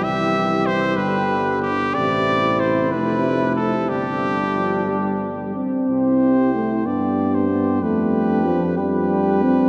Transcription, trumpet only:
\new Staff \with { instrumentName = "Trumpet" } { \time 6/8 \key g \mixolydian \tempo 4. = 62 e''4 c''8 b'4 g'8 | d''4 c''8 b'4 a'8 | g'2~ g'8 r8 | c''4. d''8. c''8. |
b'4. b'4. | }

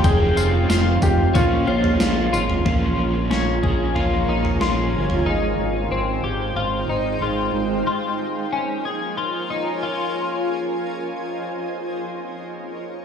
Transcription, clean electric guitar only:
\new Staff \with { instrumentName = "Clean electric guitar" } { \time 4/4 \key bes \dorian \tempo 4 = 92 g''8 f'8 f'4 des'8 f'4 f'8 | f'4 des'8 aes'8 f'8 ees'8 f'4 | ees'4 c'8 g'8 f'8 ees'8 f'4 | f'4 des'8 aes'8 f'8 ees'8 f'4 |
r1 | }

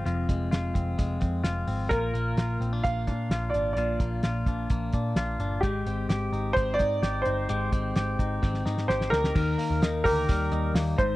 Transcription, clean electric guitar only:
\new Staff \with { instrumentName = "Clean electric guitar" } { \time 4/4 \key bes \mixolydian \tempo 4 = 129 <f, aes c' f'>8 aes8 f'8 c'8 aes8 c'8 f'8 c'8 | <bes, f'>8 bes8 f'8 c'16 d'16 bes8 d'8 f'8 d'8 | <bes, f'>8 bes8 f'8 d'8 bes8 d'8 f'8 d'8 | <aes g'>8 c'8 g'8 ees'4 ees'8 g'8 ees'8 |
<aes g'>8 c'8 g'8 ees'8 c'8 ees'8 g'8 ees'8 | ees8 bes8 ees'8 g'8 g8 ees'8 bes8 aes,8 | }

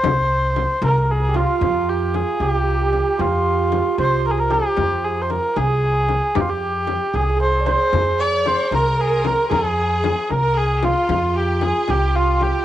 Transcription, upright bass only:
\new Staff \with { instrumentName = "Upright bass" } { \clef bass \time 6/8 \tempo 4. = 76 c,4. c,4. | f,4. c,4. | f,4. c,4. | f,4. c,4. |
f,4. c,4. | f,4. c,4. | f,4. c,4. | f,4. c,4. | }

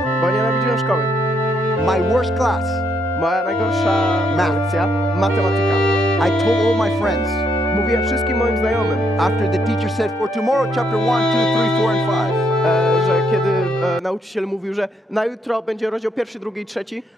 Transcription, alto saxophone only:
\new Staff \with { instrumentName = "Alto saxophone" } { \time 4/4 \key g \dorian \tempo 4 = 69 e''16 e''16 e''16 e''16 e''16 e''16 e''16 e''16 c''16 c''16 c''16 c''16 c''16 c''16 c''16 c''16 | bes'16 d''16 bes'16 d''16 bes'16 d''16 bes'16 d''16 bes'16 d''16 bes'16 d''16 bes'16 d''16 bes'16 d''16 | c''16 d''16 c''16 d''16 c''16 d''16 c''16 d''16 bes'16 d''16 bes'16 d''16 bes'16 d''16 bes'16 d''16 | c''16 e''16 c''16 e''16 c''16 e''16 c''16 e''16 c''16 e''16 c''16 e''16 c''16 e''16 c''16 e''16 | }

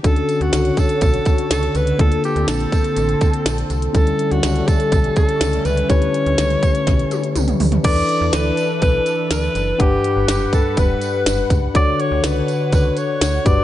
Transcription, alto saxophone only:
\new Staff \with { instrumentName = "Alto saxophone" } { \time 4/4 \key d \major \tempo 4 = 123 a'8. fis'8. a'8 a'4 a'8 b'8 | a'8 g'8 a'2~ a'8 r8 | a'8. fis'8. a'4 a'4 b'8 | cis''2. r4 |
d''4 b'4 b'4 b'4 | g'4 g'8 a'8 b'4. r8 | d''8 cis''8 b'4 b'8 cis''4 d''8 | }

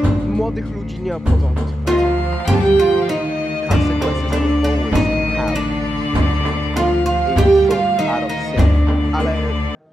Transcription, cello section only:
\new Staff \with { instrumentName = "Cello section" } { \clef bass \time 4/4 \tempo 4 = 98 r2. f4 | g8 f8 ees4 d8 c8 d8 d8 | ees4 d2 f8 f8 | g4 ees8 ees8 d2 | }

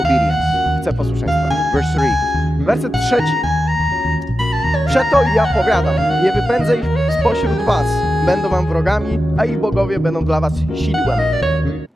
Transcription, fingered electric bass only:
\new Staff \with { instrumentName = "Fingered electric bass" } { \clef bass \time 7/8 \key ees \minor \tempo 4 = 124 ees,8. ees,16 r16 ees,16 r16 bes,,8. ees,8 ees16 r16 | ees,8. des,16 r16 ees,8 ees8 r16 bes,,16 r16 ees16 r16 | ees,8. ees,16 r16 ees,16 r16 bes,,8. ees,8 ees16 r16 | ees,8. des,16 r16 ees,8 ees8 r16 bes,,16 r16 ees16 r16 |
ees,8. ees,16 r16 ees,16 r16 bes,,8. ees,8 ees16 r16 | ees,8. des,16 r16 ees,8 ees8 r16 bes,,16 r16 ees16 r16 | ees,8. ees,16 r16 ees,16 r16 bes,,8. ees,8 ees16 r16 | }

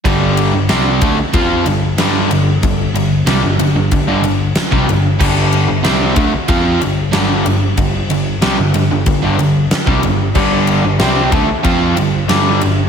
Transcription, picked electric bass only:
\new Staff \with { instrumentName = "Picked electric bass" } { \clef bass \time 4/4 \key c \dorian \tempo 4 = 93 g,,8. g,,16 c,8 d,16 r16 f,8 g,,8 g,,8 g,,8 | g,,8 g,,8 c,16 g,,16 g,,16 g,,16 g,,16 g,,16 g,,8 r16 c,16 g,,8 | g,,8. g,,16 c,8 d,16 r16 f,8 g,,8 g,,8 g,,8 | g,,8 g,,8 c,16 g,,16 g,,16 g,,16 g,,16 g,,16 g,,8 r16 c,16 g,,8 |
g,,8. g,,16 c,8 d,16 r16 f,8 g,,8 g,,8 g,,8 | }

